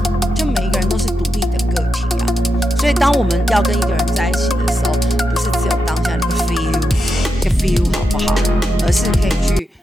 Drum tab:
CC |----------------|----------------|----------------|----------------|
HH |x-x-x-x-xxxxx-xx|x-x-x-x-xxxxx-xx|x-x-x-x-xxxxx-xx|x-x-x-x-xxxxx-xx|
SD |----------------|----------------|----------------|----------------|
BD |----------------|----------------|----------------|----------------|

CC |----------------|x---------------|----------------|
HH |x-x-xxx-xxxxx-xx|x-x-x-x-xxxxx-xx|x-x-x-x-xxxxx-x-|
SD |----------------|----o-------o---|-o--o-------o---|
BD |----------------|o------o--o--o--|-------o--o-----|